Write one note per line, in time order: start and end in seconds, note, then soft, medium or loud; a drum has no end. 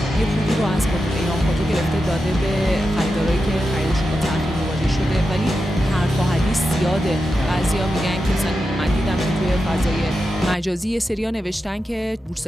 0.00 0.13 C1 loud
0.00 0.15 C2 medium
0.00 0.15 G2 medium
0.00 0.16 C3 loud
0.15 0.74 G#1 medium
0.15 0.78 G#2 medium
0.15 0.78 D#3 medium
0.15 0.78 G#3 loud
0.15 kick loud
0.15 open hi-hat medium
0.47 snare loud
0.47 open hi-hat medium
0.78 1.37 C1 medium
0.78 1.40 C2 medium
0.78 1.41 G2 medium
0.78 1.41 C3 loud
0.78 kick loud
0.78 open hi-hat medium
1.10 open hi-hat medium
1.40 2.30 D#1 loud
1.40 2.34 D#2 medium
1.40 2.34 A#2 loud
1.40 2.34 D#3 loud
1.40 kick loud
1.40 open hi-hat medium
1.72 snare loud
1.72 open hi-hat medium
2.03 open hi-hat medium
2.34 2.64 C1 loud
2.34 2.65 C2 medium
2.34 2.65 G2 loud
2.34 2.66 C3 loud
2.34 kick loud
2.34 open hi-hat medium
2.65 3.24 G#1 medium
2.65 3.28 G#2 loud
2.65 3.28 D#3 loud
2.65 3.28 G#3 loud
2.65 kick loud
2.65 open hi-hat medium
2.97 snare loud
2.97 open hi-hat medium
3.28 3.87 C1 medium
3.28 3.90 C2 medium
3.28 3.90 G2 medium
3.28 3.90 C3 loud
3.28 kick loud
3.28 open hi-hat medium
3.60 open hi-hat medium
3.90 4.80 D#1 medium
3.90 4.83 D#2 loud
3.90 4.84 A#2 medium
3.90 4.84 D#3 loud
3.90 kick loud
3.90 open hi-hat medium
4.22 snare loud
4.22 open hi-hat medium
4.53 open hi-hat medium
4.84 5.13 C1 loud
4.84 5.14 C2 loud
4.84 5.15 G2 loud
4.84 5.15 C3 loud
4.84 kick loud
4.84 open hi-hat medium
5.15 5.73 G#1 loud
5.15 5.77 G#2 medium
5.15 5.77 D#3 loud
5.15 5.77 G#3 loud
5.15 kick loud
5.15 open hi-hat medium
5.46 snare loud
5.46 open hi-hat medium
5.77 6.35 C1 medium
5.77 6.38 C2 loud
5.77 6.39 G2 medium
5.77 6.39 C3 loud
5.77 kick loud
5.77 open hi-hat medium
6.08 open hi-hat medium
6.39 7.28 D#1 loud
6.39 7.31 D#2 loud
6.39 7.32 A#2 loud
6.39 7.32 D#3 loud
6.39 kick loud
6.39 open hi-hat medium
6.70 snare loud
6.70 open hi-hat medium
7.01 open hi-hat medium
7.32 7.61 C1 loud
7.32 7.63 C2 loud
7.32 7.64 G2 medium
7.32 7.64 C3 loud
7.32 kick loud
7.32 open hi-hat medium
7.63 8.21 G#1 medium
7.63 8.24 G#2 medium
7.63 8.24 D#3 loud
7.63 8.24 G#3 medium
7.63 kick loud
7.63 open hi-hat medium
7.94 snare loud
7.94 open hi-hat medium
8.25 8.83 C1 medium
8.25 8.86 C2 medium
8.25 8.86 G2 medium
8.25 8.86 C3 medium
8.25 kick loud
8.25 crash loud
8.86 9.16 D#1 loud
8.86 9.17 D#2 medium
8.86 9.17 A#2 loud
8.86 9.17 D#3 loud
8.86 kick loud
8.86 open hi-hat medium
9.17 9.46 G#1 loud
9.17 9.48 G#2 medium
9.17 9.48 D#3 loud
9.17 9.49 G#3 loud
9.17 snare loud
9.17 open hi-hat medium
9.48 9.77 F#1 medium
9.48 9.79 F#2 medium
9.48 9.79 C#3 loud
9.48 9.80 F#3 loud
9.48 kick loud
9.48 open hi-hat medium
9.79 10.08 C1 loud
9.79 10.09 C2 medium
9.79 10.10 G2 loud
9.79 10.10 C3 loud
9.79 kick loud
9.79 crash medium
10.10 10.54 G#1 medium
10.10 10.54 G#2 medium
10.10 10.54 D#3 loud
10.10 10.54 G#3 loud
10.10 open hi-hat medium
10.41 snare loud
10.41 open hi-hat medium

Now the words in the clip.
یه پولی رو از خودرو ایران خودرو گرفته داده به خریدارایی که خریدشون با تاخیر مواجه شده ولی حرف و حدیث زیاده. بعضیا میگن که مثلا من دیدم که توی فضای مجازی یه سریا نوشتن که بورس